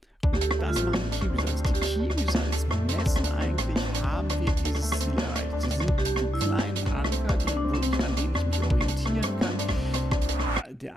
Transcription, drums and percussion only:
0.23 kick loud
0.34 cross-stick soft
0.41 closed hi-hat medium
0.51 cross-stick medium
0.76 cross-stick medium
0.76 closed hi-hat medium
0.93 cross-stick medium
0.93 snare loud
1.12 closed hi-hat medium
1.21 kick medium
1.21 cross-stick soft
1.38 cross-stick medium
1.47 closed hi-hat medium
1.65 kick loud
1.65 cross-stick medium
1.75 closed hi-hat medium
1.82 cross-stick medium
1.82 closed hi-hat medium
2.10 cross-stick soft
2.17 closed hi-hat medium
2.28 cross-stick medium
2.35 snare loud
2.52 cross-stick medium
2.52 closed hi-hat medium
2.71 cross-stick medium
2.89 closed hi-hat medium
2.98 cross-stick medium
3.06 kick loud
3.16 cross-stick medium
3.24 closed hi-hat medium
3.41 cross-stick soft
3.58 cross-stick medium
3.58 closed hi-hat medium
3.76 snare loud
3.86 cross-stick medium
3.94 closed hi-hat medium
4.04 kick medium
4.30 cross-stick medium
4.30 closed hi-hat medium
4.47 kick loud
4.47 cross-stick medium
4.57 closed hi-hat medium
4.65 closed hi-hat medium
4.75 cross-stick soft
4.92 cross-stick medium
5.00 closed hi-hat medium
5.18 cross-stick soft
5.18 snare loud
5.36 cross-stick medium
5.36 closed hi-hat medium
5.63 cross-stick soft
5.71 closed hi-hat medium
5.80 cross-stick medium
5.88 kick loud
5.98 cross-stick soft
6.05 closed hi-hat medium
6.16 cross-stick medium
6.41 cross-stick soft
6.41 closed hi-hat medium
6.59 cross-stick medium
6.59 snare loud
6.76 closed hi-hat medium
6.86 kick medium
6.86 cross-stick soft
7.04 cross-stick medium
7.12 closed hi-hat medium
7.29 kick loud
7.29 cross-stick medium
7.40 closed hi-hat soft
7.47 cross-stick medium
7.47 closed hi-hat medium
7.74 cross-stick soft
7.82 closed hi-hat medium
7.93 cross-stick medium
7.99 snare loud
8.17 cross-stick medium
8.17 closed hi-hat medium
8.35 cross-stick medium
8.53 closed hi-hat medium
8.62 cross-stick medium
8.70 kick loud
8.81 cross-stick medium
8.88 closed hi-hat medium
9.05 cross-stick medium
9.23 cross-stick medium
9.23 closed hi-hat medium
9.41 snare loud
9.51 cross-stick soft
9.59 closed hi-hat medium
9.69 kick medium
9.69 cross-stick medium
9.94 cross-stick soft
9.94 closed hi-hat medium
10.11 kick loud
10.11 cross-stick medium
10.21 closed hi-hat medium
10.29 closed hi-hat medium
10.39 cross-stick medium
10.56 cross-stick medium

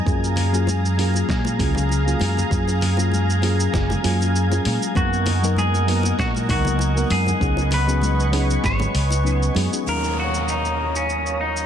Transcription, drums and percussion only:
0.06 kick loud
0.06 shaker medium
0.24 shaker soft
0.36 open hi-hat medium
0.36 high bongo soft
0.36 low conga medium
0.54 shaker medium
0.67 high bongo medium
0.67 high conga medium
0.67 shaker medium
0.85 shaker soft
0.99 open hi-hat medium
1.14 high bongo medium
1.14 shaker medium
1.29 kick loud
1.29 snare medium
1.29 shaker medium
1.44 high bongo medium
1.44 high conga medium
1.44 shaker soft
1.59 kick loud
1.59 open hi-hat medium
1.75 low conga medium
1.75 shaker medium
1.89 high bongo soft
1.89 shaker medium
2.08 shaker soft
2.20 open hi-hat medium
2.20 high bongo medium
2.20 high conga medium
2.37 low conga medium
2.37 shaker medium
2.51 kick loud
2.51 shaker medium
2.68 high bongo soft
2.68 shaker soft
2.81 open hi-hat medium
2.81 low conga medium
2.97 high bongo medium
2.97 shaker medium
3.12 high conga medium
3.12 shaker medium
3.30 shaker soft
3.42 open hi-hat medium
3.42 high bongo soft
3.60 shaker medium
3.74 kick loud
3.74 snare medium
3.74 high bongo medium
3.74 shaker soft
3.90 high conga medium
3.90 low conga medium
3.90 shaker soft
4.04 open hi-hat medium
4.21 high bongo medium
4.21 shaker medium
4.36 shaker medium
4.52 high bongo medium
4.52 shaker soft
4.65 open hi-hat medium
4.65 high conga medium
4.82 shaker medium
4.95 kick loud
4.95 high bongo medium
4.95 shaker medium
5.13 shaker soft
5.26 open hi-hat loud
5.26 high bongo medium
5.26 low conga medium
5.44 shaker medium
5.56 high conga medium
5.56 shaker medium
5.74 high bongo medium
5.74 shaker soft
5.88 open hi-hat medium
6.03 high bongo medium
6.03 shaker medium
6.19 kick loud
6.19 snare medium
6.19 shaker medium
6.35 high conga medium
6.35 shaker soft
6.49 kick loud
6.49 open hi-hat medium
6.49 high bongo medium
6.65 low conga medium
6.65 shaker medium
6.79 high bongo medium
6.79 shaker medium
6.97 shaker soft
7.10 open hi-hat medium
7.10 high conga medium
7.26 high bongo medium
7.26 low conga medium
7.26 shaker medium
7.41 kick loud
7.41 shaker medium
7.57 high bongo medium
7.57 shaker soft
7.71 open hi-hat medium
7.71 low conga medium
7.89 shaker medium
8.01 high bongo medium
8.01 high conga loud
8.01 shaker medium
8.20 shaker soft
8.33 open hi-hat medium
8.33 high bongo medium
8.50 shaker medium
8.64 kick loud
8.64 snare medium
8.64 shaker medium
8.79 high bongo medium
8.79 high conga medium
8.79 low conga loud
8.79 shaker soft
8.95 open hi-hat medium
9.10 high bongo medium
9.10 shaker medium
9.26 shaker medium
9.43 shaker soft
9.55 open hi-hat loud
9.55 high bongo soft
9.55 high conga medium
9.73 shaker medium
9.87 shaker soft
10.04 shaker soft
10.34 shaker medium
10.48 shaker soft
10.65 shaker soft
10.96 shaker medium
11.09 shaker soft
11.26 shaker soft
11.57 shaker medium

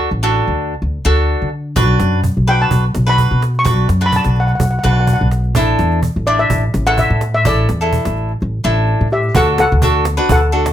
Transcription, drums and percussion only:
1.76 cajon bass medium
2.00 cajon slap medium
2.12 cajon slap soft
2.24 cajon bass medium
2.47 cajon slap soft
2.59 cajon slap soft
2.71 cajon bass medium
2.95 cajon slap medium
3.18 cajon bass medium
3.42 cajon slap medium
3.54 cajon slap soft
3.65 cajon bass loud
3.89 cajon slap medium
4.01 cajon slap soft
4.12 cajon bass medium
4.24 cajon slap medium
4.35 cajon slap soft
4.48 cajon slap soft
4.60 cajon bass medium
4.83 cajon slap medium
5.07 cajon bass medium
5.31 cajon slap medium
5.44 cajon slap soft
5.55 cajon bass loud
5.79 cajon slap medium
5.92 cajon slap soft
6.03 cajon bass medium
6.26 cajon slap soft
6.39 cajon slap soft
6.50 cajon bass medium
6.74 cajon slap medium
6.97 cajon bass medium
7.21 cajon slap medium
7.34 cajon slap soft
7.45 cajon bass loud
7.69 cajon slap medium
7.93 cajon bass medium
8.05 cajon slap medium
8.17 cajon slap soft
8.29 cajon slap soft
8.41 cajon slap soft
8.64 cajon slap soft
8.77 cajon slap soft
8.87 cajon slap soft
9.10 cajon slap soft
9.23 cajon slap soft
9.35 cajon bass loud
9.58 cajon slap medium
9.82 cajon bass medium
10.05 cajon slap medium
10.29 cajon bass loud
10.53 cajon slap soft
10.66 cajon slap medium

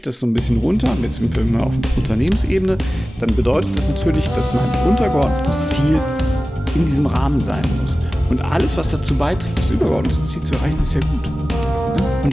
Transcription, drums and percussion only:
0.38 kick loud
0.38 closed hi-hat medium
0.51 closed hi-hat soft
0.63 closed hi-hat medium
0.75 closed hi-hat soft
0.86 kick loud
0.86 snare loud
1.00 closed hi-hat soft
1.11 open hi-hat medium
1.23 closed hi-hat soft
1.35 kick loud
1.35 closed hi-hat medium
1.47 closed hi-hat soft
1.59 closed hi-hat medium
1.73 closed hi-hat soft
1.83 kick loud
1.83 snare loud
1.97 closed hi-hat soft
2.08 open hi-hat medium
2.20 closed hi-hat soft
2.32 kick loud
2.32 closed hi-hat medium
2.46 closed hi-hat soft
2.57 closed hi-hat medium
2.69 closed hi-hat soft
2.80 kick loud
2.80 snare loud
2.94 closed hi-hat soft
3.05 open hi-hat medium
3.17 closed hi-hat soft
3.28 kick loud
3.28 closed hi-hat medium
3.41 closed hi-hat soft
3.53 closed hi-hat medium
3.66 snare soft
3.66 closed hi-hat soft
3.77 kick loud
3.77 snare medium
3.90 high tom medium
4.02 mid tom medium
4.14 floor tom medium
4.26 kick loud
4.26 crash loud
4.26 low conga medium
4.39 closed hi-hat soft
4.39 muted conga soft
4.51 closed hi-hat medium
4.62 closed hi-hat soft
4.74 kick loud
4.74 snare loud
4.87 closed hi-hat soft
4.87 high conga medium
4.99 open hi-hat medium
4.99 low conga medium
5.11 closed hi-hat soft
5.22 kick medium
5.22 closed hi-hat medium
5.22 muted conga soft
5.35 closed hi-hat medium
5.46 closed hi-hat medium
5.46 high conga medium
5.60 snare soft
5.60 closed hi-hat soft
5.60 high conga medium
5.71 kick loud
5.71 snare loud
5.71 muted conga soft
5.71 high conga medium
5.83 closed hi-hat soft
5.83 muted conga soft
5.95 open hi-hat medium
5.95 low conga medium
6.08 closed hi-hat soft
6.19 kick loud
6.19 closed hi-hat medium
6.19 muted conga soft
6.19 low conga medium
6.32 closed hi-hat soft
6.32 muted conga soft
6.44 closed hi-hat medium
6.56 closed hi-hat soft
6.67 kick loud
6.67 snare loud
6.67 muted conga soft
6.79 closed hi-hat soft
6.79 muted conga soft
6.79 high conga medium
6.92 open hi-hat medium
6.92 low conga medium
7.05 closed hi-hat soft
7.15 kick loud
7.15 closed hi-hat medium
7.15 muted conga soft
7.28 closed hi-hat soft
7.40 closed hi-hat medium
7.40 high conga medium
7.52 snare soft
7.52 closed hi-hat soft
7.52 high conga soft
7.64 kick loud
7.64 snare loud
7.64 high conga medium
7.77 closed hi-hat soft
7.88 open hi-hat medium
7.88 low conga medium
8.01 closed hi-hat soft
8.12 kick loud
8.12 closed hi-hat medium
8.12 muted conga soft
8.12 low conga medium
8.25 closed hi-hat soft
8.25 muted conga soft
8.37 closed hi-hat medium
8.49 closed hi-hat soft
8.60 kick loud
8.60 snare loud
8.60 muted conga soft
8.73 closed hi-hat soft
8.73 muted conga soft
8.73 high conga medium
8.85 open hi-hat medium
8.85 low conga medium
8.97 closed hi-hat soft
9.08 kick loud
9.08 closed hi-hat medium
9.08 muted conga soft
9.20 closed hi-hat medium
9.33 closed hi-hat medium
9.33 high conga medium
9.45 snare soft
9.45 closed hi-hat soft
9.45 high conga medium
9.57 kick loud
9.57 snare loud
9.57 muted conga soft
9.57 high conga medium
9.69 closed hi-hat soft
9.69 muted conga soft
9.81 open hi-hat medium
9.81 low conga medium
9.93 closed hi-hat soft
10.05 kick loud
10.05 closed hi-hat medium
10.05 muted conga soft
10.05 low conga medium
10.19 closed hi-hat soft
10.30 closed hi-hat medium
10.42 closed hi-hat soft
10.53 kick loud
10.53 snare loud
10.53 muted conga soft
10.66 closed hi-hat soft
10.66 high conga medium
10.78 open hi-hat medium
10.78 low conga medium
10.91 closed hi-hat soft
11.01 kick loud
11.01 closed hi-hat medium
11.14 closed hi-hat soft
11.14 muted conga soft
11.26 closed hi-hat medium
11.26 high conga medium
11.39 closed hi-hat soft
11.39 high conga medium
11.50 kick loud
11.50 snare loud
11.50 high conga medium
11.63 kick medium
11.63 closed hi-hat soft
11.74 open hi-hat medium
11.74 low conga medium
11.87 closed hi-hat soft
11.98 kick loud
11.98 closed hi-hat medium
11.98 low conga medium
12.12 closed hi-hat soft
12.12 muted conga soft
12.23 closed hi-hat medium

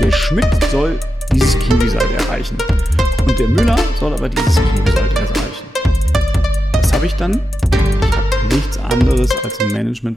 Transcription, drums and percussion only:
0.03 kick loud
0.03 closed hi-hat medium
0.23 closed hi-hat medium
0.42 kick loud
0.42 closed hi-hat medium
0.52 kick loud
0.62 snare loud
0.62 clap medium
0.62 closed hi-hat medium
1.02 closed hi-hat medium
1.21 closed hi-hat medium
1.28 kick medium
1.28 closed hi-hat medium
1.34 closed hi-hat medium
1.41 kick loud
1.41 closed hi-hat medium
1.48 closed hi-hat medium
1.54 closed hi-hat soft
1.61 closed hi-hat medium
1.71 kick loud
1.80 closed hi-hat medium
2.00 closed hi-hat medium
2.20 snare loud
2.20 clap medium
2.20 closed hi-hat medium
2.60 closed hi-hat medium
2.69 kick loud
2.79 closed hi-hat medium
2.86 closed hi-hat medium
2.92 closed hi-hat medium
2.99 kick loud
2.99 closed hi-hat medium
3.05 closed hi-hat medium
3.12 closed hi-hat soft
3.19 kick loud
3.19 closed hi-hat medium
3.38 closed hi-hat medium
3.58 kick loud
3.58 closed hi-hat medium
3.63 closed hi-hat medium
3.68 kick loud
3.68 closed hi-hat medium
3.73 closed hi-hat soft
3.78 snare loud
3.78 clap medium
3.78 closed hi-hat medium
4.17 closed hi-hat medium
4.37 snare loud
4.37 clap medium
4.37 open hi-hat medium
4.47 kick medium
4.57 kick loud
4.57 closed hi-hat medium
4.77 closed hi-hat medium
4.86 kick medium
4.96 closed hi-hat medium
5.16 closed hi-hat medium
5.36 snare loud
5.36 clap medium
5.36 closed hi-hat medium
5.75 closed hi-hat medium
5.85 kick loud
5.95 closed hi-hat medium
6.01 closed hi-hat medium
6.08 closed hi-hat medium
6.15 kick loud
6.15 closed hi-hat medium
6.21 closed hi-hat medium
6.28 closed hi-hat soft
6.34 kick loud
6.34 closed hi-hat medium
6.54 closed hi-hat medium
6.74 kick loud
6.74 closed hi-hat medium
6.84 kick loud
6.94 snare loud
6.94 clap medium
6.94 closed hi-hat medium
7.33 closed hi-hat medium
7.53 closed hi-hat medium
7.59 kick medium
7.59 closed hi-hat medium
7.66 closed hi-hat medium
7.72 kick loud
7.72 closed hi-hat medium
7.79 closed hi-hat medium
7.86 closed hi-hat soft
7.92 closed hi-hat medium
8.02 kick loud
8.12 closed hi-hat medium
8.32 closed hi-hat medium
8.51 snare loud
8.51 clap medium
8.51 closed hi-hat medium
8.91 closed hi-hat medium
9.01 kick loud
9.11 closed hi-hat medium
9.17 closed hi-hat medium
9.24 closed hi-hat medium
9.30 closed hi-hat medium
9.37 closed hi-hat medium
9.44 closed hi-hat soft
9.50 closed hi-hat medium
9.70 closed hi-hat medium

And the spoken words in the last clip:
der Schmidt soll dieses Key Result erreichen. Und der Müller soll aber dieses Key Result erreichen. Was habe ich dann? Ich habe nichts anderes als Management